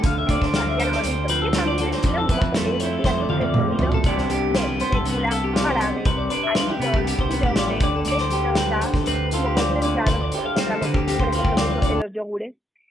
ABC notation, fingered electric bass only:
X:1
M:4/4
L:1/16
Q:1/4=120
K:C
V:1 name="Fingered electric bass" clef=bass
D,,2 D,, D,,4- D,, D,,8 | F,,2 F,, F,,4- F,, F,,2 F,,4 F,, z | C,,6- C,, G,, C,,8 | C,,2 z4 C, C,,2 C,,2 A,,,3 D,,2 |
D,,6- D,, D,, D,,8 | D,,2 z4 D, D,,2 D,,2 D,,3 D,,2 |]